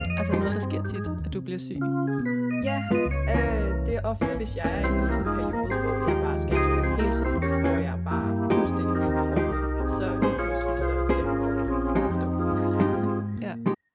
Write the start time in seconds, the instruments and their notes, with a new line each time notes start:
0.04 tonewheel organ F2
0.10 tonewheel organ D#5
0.18 tonewheel organ C#5
0.30 hollow-body jazz guitar F3 G#3 D#4, tonewheel organ C5
0.34 hollow-body jazz guitar G4
0.41 tonewheel organ A#4
0.48 tonewheel organ G2 G#4
0.63 tonewheel organ C4
0.71 tonewheel organ D#4
0.85 tonewheel organ G4
0.90 tonewheel organ G#2
0.96 tonewheel organ G#4
1.05 tonewheel organ F2 D#4
1.18 tonewheel organ D#2
1.33 tonewheel organ C3
1.76 tonewheel organ C#3
1.81 tonewheel organ F4
2.07 tonewheel organ G#4
2.19 tonewheel organ B2
2.26 tonewheel organ B4
2.51 tonewheel organ D#5
2.63 tonewheel organ G#2
2.67 tonewheel organ F5
2.90 tonewheel organ G#2, hollow-body jazz guitar G#3 B3 F4
2.95 tonewheel organ D#5
3.05 tonewheel organ C#2
3.11 tonewheel organ C#5
3.34 hollow-body jazz guitar E3 A#3 C#4, tonewheel organ A#4
3.48 tonewheel organ C2
3.91 tonewheel organ G1
4.20 tonewheel organ G1, hollow-body jazz guitar E3 A#3 C#4
4.34 tonewheel organ A#1
4.49 tonewheel organ G1
4.63 tonewheel organ E1, hollow-body jazz guitar E3 A#3 C#4
4.77 tonewheel organ C2
4.84 tonewheel organ C4 E4 G4 C5
5.09 tonewheel organ A#3 E4 G4 A#4
5.20 tonewheel organ F1
5.25 tonewheel organ G#3 D#4 F4 G#4
5.48 tonewheel organ F1
5.53 tonewheel organ A#3 A#4
5.63 tonewheel organ G#1
5.70 tonewheel organ C4 G4 G#4 C5
6.06 tonewheel organ D#2, hollow-body jazz guitar F3 G#3 D#4 G4
6.49 tonewheel organ C#2, hollow-body jazz guitar F3 G#3 D#4 G4
6.56 tonewheel organ D#4 G#4 C5 D#5
6.83 tonewheel organ C4 G4 G#4 C5
6.92 tonewheel organ C2
6.99 tonewheel organ A#3 E4 G4 A#4
7.25 tonewheel organ C4 E4 G4 C5
7.36 tonewheel organ E2
7.42 tonewheel organ C#4 G4 A#4 C#5
7.64 hollow-body jazz guitar E3 A#3 C#4
7.78 tonewheel organ F2
8.10 tonewheel organ A#3 E4 G4
8.22 tonewheel organ G2
8.50 tonewheel organ G2 C4 D#4 G#4, hollow-body jazz guitar F3 G#3 D#4 G4
8.64 tonewheel organ F2
8.95 tonewheel organ D#4 G4 A#4
9.07 tonewheel organ D#2
9.36 hollow-body jazz guitar F3 G#3 D#4 G4, tonewheel organ C5
9.50 tonewheel organ C2 D#4 G4 A#4
9.80 tonewheel organ C4 D#4 G#4
9.93 tonewheel organ G#1
10.21 hollow-body jazz guitar A#3 C#4 G#4 C5, tonewheel organ C5
10.36 tonewheel organ A#1 F4 G#4 C#5
10.79 tonewheel organ C2 F4 G#4 C5
11.09 hollow-body jazz guitar A#3 C#4 G#4 C5
11.23 tonewheel organ G#1 C#4 F4 A#4
11.65 tonewheel organ A#1 C4 C#4 G#4
11.95 hollow-body jazz guitar F3 G#3 D#4 G4
12.09 tonewheel organ F2 C4 D#4 G4
12.39 tonewheel organ C4 F4 G#4
12.52 tonewheel organ G2
12.80 hollow-body jazz guitar F3 G#3 D#4 G4
12.95 tonewheel organ G#2
13.38 tonewheel organ A#2
13.66 hollow-body jazz guitar F3 G#3 D#4 G4